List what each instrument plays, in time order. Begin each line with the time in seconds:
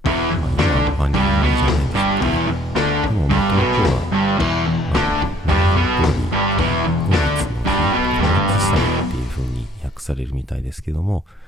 0.05 picked electric bass E1, distorted electric guitar E2 E3, kick, open hi-hat
0.30 picked electric bass E1, distorted electric guitar E2
0.58 picked electric bass D2, distorted electric guitar D3 D4, snare, open hi-hat
0.87 muted distorted electric guitar stroke, kick
1.13 picked electric bass G1, distorted electric guitar G2 G3, kick, open hi-hat
1.40 picked electric bass B1, distorted electric guitar B2 B3
1.67 picked electric bass E1, distorted electric guitar E2, snare, open hi-hat
1.94 picked electric bass G1, distorted electric guitar G2 G3
2.21 picked electric bass E1, distorted electric guitar E2 E3, kick, open hi-hat
2.47 picked electric bass E1, distorted electric guitar E2
2.75 picked electric bass D2, distorted electric guitar D3 D4, snare, open hi-hat
3.03 muted picked electric bass stroke, muted distorted electric guitar stroke, kick
3.29 picked electric bass G1, distorted electric guitar G2 G3, kick, open hi-hat
3.56 picked electric bass B1, distorted electric guitar B2 B3
3.72 snare
3.83 picked electric bass E1, distorted electric guitar E2, snare, open hi-hat
4.11 picked electric bass G1, distorted electric guitar G2 G3
4.38 picked electric bass E1, distorted electric guitar E2 E3, kick, crash
4.66 picked electric bass E1, distorted electric guitar E2
4.94 picked electric bass D2, distorted electric guitar D3 D4, snare, open hi-hat
5.22 muted picked electric bass stroke, muted distorted electric guitar stroke, kick
5.48 picked electric bass G1, distorted electric guitar G2 G3, kick, open hi-hat
5.75 picked electric bass B1, distorted electric guitar B2 B3
6.04 picked electric bass E1, distorted electric guitar E2, snare, open hi-hat
6.32 picked electric bass G1, distorted electric guitar G2 G3
6.58 picked electric bass E1, distorted electric guitar E2 E3, kick, open hi-hat
6.85 picked electric bass E1, distorted electric guitar E2
7.11 picked electric bass D2, distorted electric guitar D3 D4, snare, open hi-hat
7.40 muted picked electric bass stroke, muted distorted electric guitar stroke, kick
7.65 picked electric bass G1, distorted electric guitar G2 G3, kick, open hi-hat
7.92 picked electric bass B1, distorted electric guitar B2 B3
8.19 picked electric bass G1, distorted electric guitar G2 G3, snare
8.36 high tom
8.49 mid tom
8.63 floor tom
8.74 picked electric bass E1, distorted electric guitar E2 B2 E3, kick, snare, open hi-hat